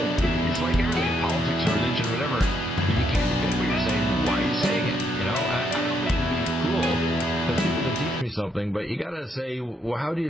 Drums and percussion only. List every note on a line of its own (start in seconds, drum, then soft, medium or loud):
0.18 kick loud
0.18 ride loud
0.55 ride medium
0.74 kick medium
0.92 ride loud
1.29 ride medium
1.67 snare loud
1.67 ride medium
2.04 snare soft
2.04 ride medium
2.41 kick medium
2.41 snare medium
2.78 mid tom medium
2.97 floor tom medium
3.15 kick loud
3.15 splash medium
3.15 crash loud
3.51 ride medium
3.89 ride loud
4.26 ride medium
4.63 snare loud
4.63 ride loud
5.00 ride medium
5.36 ride loud
5.72 ride medium
6.09 kick loud
6.09 ride loud
6.46 ride medium
6.83 ride loud
7.20 ride medium
7.58 snare loud
7.58 ride loud
7.96 ride medium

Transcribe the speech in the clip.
it's like everything in politics or religion or whatever. If you can't defend what you're saying, why are you saying it? You know, I, I don't mean to be cruel because people can teach me something, but you got to say, well, how do you